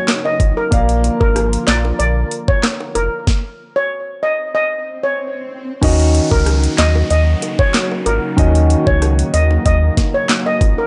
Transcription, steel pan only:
0.25 D#5
0.57 A#4
1.21 A#4
1.67 D5
1.99 D5
2.48 C#5
2.95 A#4
3.76 C#5
4.23 D#5
4.55 D#5
5.03 C#5
6.31 A#4
6.79 D#5
7.11 D#5
7.59 C#5
8.06 A#4
8.87 C#5
9.34 D#5
9.66 D#5
10.14 C#5
10.46 D#5
10.78 A#4

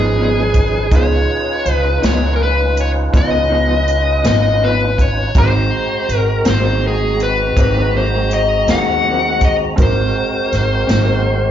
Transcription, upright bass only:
Already playing: G#1
0.92 C#2
1.66 C#2
2.04 C#2
3.14 C#2
4.24 G#1
5.35 G#1
6.09 G#1
6.46 G#1
7.56 G#1
8.67 D#2
9.78 G#1
10.53 G#1
10.89 G#1

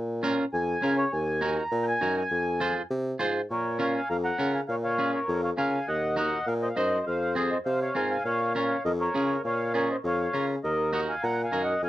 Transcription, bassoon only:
Already playing: A#2
0.53 F2
0.83 C#3
1.13 D#2
1.72 A#2
2.01 F#2
2.31 F2
2.91 C3
3.21 G#2
3.50 A#2
4.10 F2
4.39 C#3
4.69 A#2
5.28 F2
5.58 C#3
5.88 D#2
6.47 A#2
6.77 F#2
7.06 F2
7.66 C3
7.96 G#2
8.25 A#2
8.85 F2
9.15 C#3
9.45 A#2
10.04 F2
10.34 C#3
10.64 D#2
11.23 A#2
11.53 F#2
11.82 F2

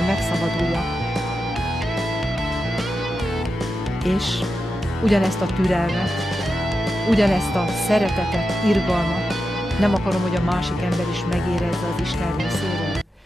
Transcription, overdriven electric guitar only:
Already playing: E2
0.17 A2
0.59 B2
0.74 D3
1.01 A#2
1.56 E2
1.81 A2
2.23 B2
2.38 D3
2.64 A#2
3.19 E2
3.44 A2
3.86 B2
4.02 D3
4.28 A#2
4.83 E2
5.08 A2
5.49 B2
5.64 D3
5.90 A#2
6.04 G2
6.46 E2
6.71 A2
7.12 B2
7.27 D3
7.53 A#2
8.09 E2
8.34 A2
8.75 B2
8.90 D3
9.16 A#2
9.71 E2
9.96 A2
10.37 B2
10.52 D3
10.77 A#2
11.33 E2
11.58 A2
11.98 B2
12.13 D3
12.38 A#2
12.54 G2
12.94 E2

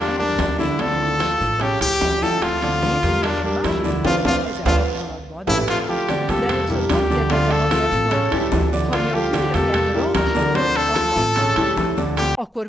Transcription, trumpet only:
0.00 D4
0.19 D4
0.59 E4
0.80 A4
1.61 G4
1.82 G4
2.22 A4
2.43 F4
3.23 D4
3.44 D4
3.64 E4
4.06 F4
4.26 F4
4.67 F4
5.48 E4
5.69 F4
5.89 G4
6.30 A4
6.91 G4
7.31 F4
7.51 A4
8.93 F4
9.14 G4
9.54 A4
10.16 A#4
10.55 C5
10.76 A4
12.17 G4

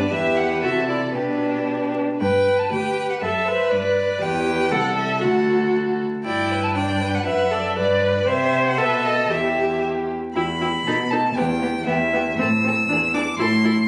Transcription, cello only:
Already playing: G2
0.12 E2
0.62 C3
1.14 B2
2.21 G2
2.71 D2
3.22 F#2
3.72 G2
4.22 E2
4.72 C2
5.23 D2
6.26 G2
7.28 F#2
7.77 G2
8.27 C3
8.78 B2
9.30 E2
10.36 E2
10.85 B2
11.36 E2
11.87 E2
12.39 A2
12.89 E2
13.40 A2

